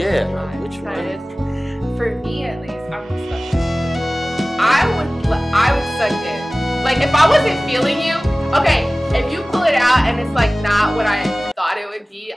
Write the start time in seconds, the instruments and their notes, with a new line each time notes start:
Already playing: grand piano G#3 G#4, violin C#5
0.09 fingered electric bass F#1, steel-string acoustic guitar F#2 C#3 F#3 A3 C#4 A4, grand piano F#3
0.52 steel-string acoustic guitar F#2 C#3 F#3 A3 C#4 A4, grand piano C#4
0.95 steel-string acoustic guitar F#2 C#3 F#3 A3 C#4 A4, grand piano A4
1.38 fingered electric bass F#1, steel-string acoustic guitar F#3 A3 C#4 A4, grand piano C#4
1.80 fingered electric bass B1, steel-string acoustic guitar F#3 B3 D#4 F#4, grand piano B3, reverse cymbal
2.24 fingered electric bass A1, steel-string acoustic guitar B3 D#4 F#4, grand piano F#4
2.68 grand piano B4 D#5, snare
2.88 high tom
3.10 steel-string acoustic guitar B3 D#4 F#4, grand piano F#4, mid tom
3.31 floor tom
3.52 fingered electric bass E1, steel-string acoustic guitar E2 B2 E3 G#3 B3 G#4, grand piano E3, string section G#3 B3 E4, violin section C#5 C#6, violin E5, kick, crash, ride
3.95 steel-string acoustic guitar E3 G#3 B3 G#4, grand piano B3, violin F#5, ride
4.38 steel-string acoustic guitar E3 G#3 B3 G#4, grand piano E4, snare, ride
4.80 fingered electric bass E1, steel-string acoustic guitar E3 G#3 B3 G#4, grand piano G#4, violin F#5, ride
5.23 fingered electric bass E1, grand piano E4, violin section B4 B5, violin G#5, kick, ride
5.67 steel-string acoustic guitar E3 G#3 B3 G#4, grand piano B4, kick, ride
6.09 steel-string acoustic guitar E3 G#3 B3 G#4, grand piano G#4, snare, ride
6.51 fingered electric bass B1, grand piano B3, violin F#5, ride
6.95 fingered electric bass E1, grand piano C#3, steel-string acoustic guitar E3 G#3 C#4 G#4, string section C#4, violin section C#5 C#6, ride
7.38 steel-string acoustic guitar G#3 C#4 G#4, grand piano C#4, ride
7.81 steel-string acoustic guitar E3 G#3 C#4 G#4, grand piano E4, violin E5, snare, ride
8.24 fingered electric bass E1, steel-string acoustic guitar G#3 C#4 G#4, grand piano G#4, violin C#5, kick, ride
8.67 fingered electric bass E1, grand piano E4, kick, ride
9.09 steel-string acoustic guitar G#3 C#4 G#4, grand piano G#4, kick, ride
9.53 steel-string acoustic guitar G#3 C#4 G#4, grand piano E4, snare, ride
9.96 fingered electric bass D#2, grand piano C#4, kick, ride
10.38 fingered electric bass G#1, steel-string acoustic guitar G#2 D#3 G#3 C4 D#4 G#4, grand piano G#3, string section C4 D#4, violin section D#5 D#6, violin D#5, kick, ride
10.80 steel-string acoustic guitar G#3 C4 D#4 G#4, grand piano D#4, ride
10.84 violin F#5
11.23 steel-string acoustic guitar G#3 C4 D#4 G#4, grand piano C5, snare, ride